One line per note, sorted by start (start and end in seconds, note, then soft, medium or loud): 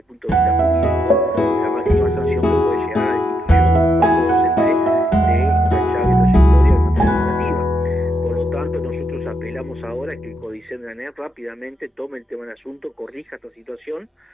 0.29 0.99 E2 medium
0.29 0.81 E3 soft
0.29 0.59 F#5 medium
0.59 0.84 E5 medium
0.82 1.25 E4 soft
0.82 1.25 F#4 soft
0.82 1.26 G#4 medium
0.82 1.08 D#5 medium
1.10 1.37 C#5 medium
1.34 1.79 E4 soft
1.34 1.79 F#4 soft
1.34 1.84 B4 medium
1.39 1.80 G#4 soft
1.86 2.58 E2 medium
1.86 1.92 G#4 medium
1.90 2.41 B2 soft
1.90 2.00 G#4 medium
2.01 2.07 G#4 soft
2.08 2.15 G#4 soft
2.17 2.23 G#4 soft
2.24 2.29 G#4 soft
2.30 2.36 G#4 soft
2.38 2.42 G#4 soft
2.43 2.84 E4 soft
2.43 2.85 F#4 soft
2.43 2.85 G#4 soft
2.43 2.51 G#4 soft
2.53 2.61 G#4 soft
2.95 3.37 E4 soft
2.95 3.37 F#4 soft
2.95 3.38 G#4 medium
3.49 4.19 E2 medium
3.49 4.00 E3 medium
3.49 3.77 F#5 medium
3.75 3.99 E5 medium
4.02 4.46 E4 soft
4.02 4.46 F#4 soft
4.02 4.46 G#4 medium
4.02 4.28 G#5 medium
4.29 4.54 F#5 medium
4.57 5.02 E4 soft
4.57 5.02 F#4 soft
4.57 5.02 G#4 medium
4.57 4.86 D#5 medium
4.86 5.11 E5 medium
5.12 5.72 E2 medium
5.12 5.70 G#3 soft
5.12 5.20 F#5 medium
5.23 5.30 F#5 medium
5.32 5.38 F#5 medium
5.41 5.47 F#5 soft
5.49 5.54 F#5 medium
5.56 5.63 F#5 soft
5.65 5.70 F#5 medium
5.71 6.21 E4 soft
5.71 6.22 F#4 soft
5.71 6.22 G#4 soft
5.71 5.79 F#5 soft
5.81 5.86 F#5 soft
5.87 5.96 F#5 soft
5.99 6.03 F#5 medium
6.04 6.31 B1 medium
6.04 6.11 F#5 soft
6.13 6.21 F#5 medium
6.34 6.65 C#2 medium
6.34 6.87 E4 soft
6.34 6.88 F#4 soft
6.34 6.88 G#4 soft
6.69 6.98 D#2 medium
6.96 10.35 E2 soft
6.96 10.36 B2 soft
6.96 10.39 G#5 medium
7.00 10.41 E2 medium
7.00 10.39 G#3 soft
7.00 7.04 E4 soft
7.04 10.43 F#4 soft
7.04 10.45 B4 soft